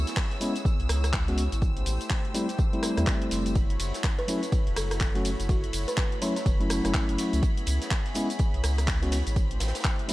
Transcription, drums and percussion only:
0.07 snare, closed hi-hat, tambourine
0.17 kick, snare, clap, closed hi-hat, tambourine
0.31 snare, closed hi-hat
0.41 closed hi-hat, open hi-hat, tambourine
0.56 closed hi-hat, tambourine
0.65 kick, closed hi-hat, tambourine
0.80 closed hi-hat
0.89 cross-stick, closed hi-hat, open hi-hat, tambourine
1.04 cross-stick, closed hi-hat, tambourine
1.13 kick, snare, clap, closed hi-hat, tambourine
1.28 snare, closed hi-hat
1.38 closed hi-hat, open hi-hat, tambourine
1.52 closed hi-hat, tambourine
1.62 kick, closed hi-hat, tambourine
1.77 closed hi-hat
1.86 open hi-hat, tambourine
2.01 closed hi-hat, tambourine
2.10 kick, snare, clap, closed hi-hat
2.25 closed hi-hat
2.34 closed hi-hat, open hi-hat, tambourine
2.49 snare, closed hi-hat, tambourine
2.58 kick, closed hi-hat, tambourine
2.73 closed hi-hat
2.83 cross-stick, closed hi-hat, open hi-hat, tambourine
2.97 cross-stick, closed hi-hat, tambourine
3.07 kick, snare, clap, closed hi-hat, tambourine
3.22 closed hi-hat
3.31 snare, closed hi-hat, open hi-hat, tambourine
3.46 closed hi-hat, tambourine
3.55 kick, closed hi-hat, ride, tambourine
3.70 closed hi-hat
3.80 closed hi-hat, open hi-hat, ride, tambourine
3.94 snare, closed hi-hat, tambourine
4.04 kick, snare, clap, closed hi-hat, ride, tambourine
4.18 snare, closed hi-hat
4.28 closed hi-hat, open hi-hat, ride, tambourine
4.43 closed hi-hat, tambourine
4.52 kick, closed hi-hat, ride, tambourine
4.67 closed hi-hat
4.76 cross-stick, closed hi-hat, open hi-hat, ride, tambourine
4.91 cross-stick, closed hi-hat, tambourine
5.00 kick, snare, clap, closed hi-hat, ride, tambourine
5.15 snare, closed hi-hat
5.25 closed hi-hat, open hi-hat, ride, tambourine
5.40 closed hi-hat, tambourine
5.49 kick, closed hi-hat, ride, tambourine
5.64 closed hi-hat
5.73 open hi-hat, ride, tambourine
5.88 closed hi-hat, tambourine
5.97 kick, snare, clap, closed hi-hat, ride, tambourine
6.12 closed hi-hat
6.22 closed hi-hat, open hi-hat, ride, tambourine
6.36 snare, closed hi-hat, tambourine
6.46 kick, closed hi-hat, ride, tambourine
6.61 closed hi-hat
6.70 cross-stick, closed hi-hat, open hi-hat, ride, tambourine
6.85 cross-stick, closed hi-hat, tambourine
6.94 kick, snare, clap, closed hi-hat, ride, tambourine
7.09 closed hi-hat
7.18 snare, closed hi-hat, open hi-hat, ride, tambourine
7.33 closed hi-hat, tambourine
7.43 kick, closed hi-hat, ride, tambourine
7.57 closed hi-hat
7.67 closed hi-hat, open hi-hat, ride, tambourine
7.82 snare, closed hi-hat, tambourine
7.91 kick, snare, clap, closed hi-hat, ride, tambourine
8.06 snare, closed hi-hat
8.14 closed hi-hat, open hi-hat, ride, tambourine
8.30 closed hi-hat, tambourine
8.39 kick, closed hi-hat, ride, tambourine
8.54 closed hi-hat
8.63 cross-stick, closed hi-hat, open hi-hat, ride, tambourine
8.78 cross-stick, closed hi-hat, tambourine
8.88 kick, snare, clap, closed hi-hat, ride, tambourine
9.02 snare, closed hi-hat
9.12 snare, closed hi-hat, open hi-hat, ride, tambourine
9.27 closed hi-hat, tambourine
9.36 kick, closed hi-hat, ride, tambourine
9.51 closed hi-hat
9.60 snare, closed hi-hat, open hi-hat, ride, tambourine
9.68 snare, closed hi-hat
9.75 snare, closed hi-hat, tambourine
9.80 snare, closed hi-hat
9.85 kick, snare, clap, ride, tambourine
9.99 closed hi-hat
10.09 closed hi-hat, open hi-hat, ride, tambourine

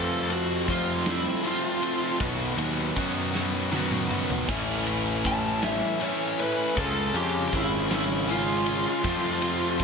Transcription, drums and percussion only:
0.30 ride
0.68 kick, ride
1.06 snare, ride
1.44 ride
1.83 ride
2.20 kick, ride
2.58 ride
2.96 kick, ride
3.35 snare
3.72 high tom
3.91 mid tom
4.10 mid tom
4.30 floor tom
4.49 kick, crash
4.87 ride
5.25 kick, ride
5.62 snare, ride
6.01 ride
6.39 ride
6.77 kick, ride
7.15 ride
7.53 kick, ride
7.91 snare, ride
8.29 ride
8.66 ride
9.04 kick, ride
9.42 ride
9.79 kick, ride

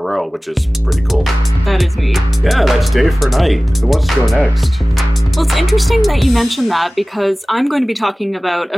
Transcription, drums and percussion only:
0.57 kick, mid tom
0.75 closed hi-hat
0.92 mid tom, open hi-hat
1.10 kick, closed hi-hat
1.20 mid tom
1.28 clap
1.45 open hi-hat
1.55 mid tom
1.80 kick, mid tom, open hi-hat
2.16 clap, closed hi-hat, mid tom
2.33 open hi-hat
2.44 mid tom
2.51 closed hi-hat
2.69 clap
2.79 mid tom
2.86 closed hi-hat
3.04 mid tom
3.22 closed hi-hat
3.32 open hi-hat
3.40 kick, mid tom
3.68 mid tom
3.75 open hi-hat
3.93 kick, closed hi-hat
4.03 mid tom
4.10 clap
4.28 mid tom, open hi-hat
4.63 kick, mid tom, open hi-hat
4.91 mid tom
4.98 clap, closed hi-hat
5.16 open hi-hat
5.26 mid tom
5.33 closed hi-hat
5.51 clap, mid tom
5.69 closed hi-hat
5.86 mid tom
6.04 closed hi-hat
6.14 mid tom
6.22 kick, crash

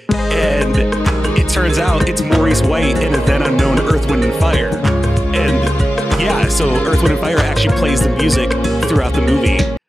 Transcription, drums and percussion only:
0.11 kick, crash, shaker
0.30 shaker
0.43 high conga, shaker
0.61 cross-stick, shaker
0.74 kick, shaker
0.92 cross-stick, shaker
1.06 clap, open hi-hat, high conga, shaker
1.24 cross-stick, high conga, shaker
1.37 kick, low conga, shaker
1.56 high conga, shaker
1.70 shaker
1.88 shaker
2.00 kick, cross-stick, high conga, low conga, shaker
2.19 high conga, shaker
2.32 clap, mid tom, high conga, shaker
2.50 cross-stick, mid tom, shaker
2.64 kick, shaker
2.83 shaker
2.95 high conga, shaker
3.14 cross-stick, shaker
3.27 kick, shaker
3.45 cross-stick, shaker
3.59 open hi-hat, high conga, shaker
3.77 cross-stick, high conga, shaker
3.90 kick, low conga, shaker
4.08 high conga, shaker
4.22 shaker
4.41 shaker
4.53 kick, cross-stick, high conga, low conga, shaker
4.72 high conga, shaker
4.85 clap, mid tom, high conga, shaker
5.03 cross-stick, mid tom, shaker
5.17 kick, shaker
5.36 shaker
5.48 high conga, shaker
5.67 cross-stick, shaker
5.79 kick, shaker
5.98 cross-stick, shaker
6.11 clap, open hi-hat, high conga, shaker
6.30 cross-stick, high conga, shaker
6.43 kick, low conga, shaker
6.61 high conga, shaker
6.75 shaker
6.93 shaker
7.05 kick, cross-stick, high conga, low conga, shaker
7.25 high conga, shaker
7.38 clap, mid tom, high conga, shaker
7.56 cross-stick, mid tom, shaker
7.69 kick, low conga, shaker
7.88 shaker
8.01 kick, high conga, shaker
8.19 cross-stick, shaker
8.32 kick, shaker
8.51 cross-stick, shaker
8.64 open hi-hat, high conga, shaker
8.82 cross-stick, high conga, shaker
8.96 kick, low conga, shaker
9.14 high conga, shaker
9.28 shaker
9.46 shaker
9.59 kick, snare, high conga, low conga, shaker

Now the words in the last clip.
And it turns out it's Maurice White in a then unknown Earth, Wind, and Fire. And yeah, so Earth, Wind, and Fire actually plays the music throughout the movie